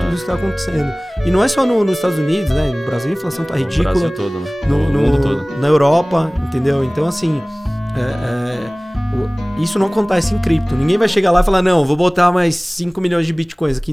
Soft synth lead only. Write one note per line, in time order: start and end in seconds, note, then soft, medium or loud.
0.00 0.32 F#4 loud
0.31 0.98 A#4 loud
1.17 2.43 A4 loud
2.47 3.72 G4 loud
3.76 4.63 F#4 loud
4.61 5.05 E4 medium
5.06 5.49 D4 medium
5.47 6.15 F#4 medium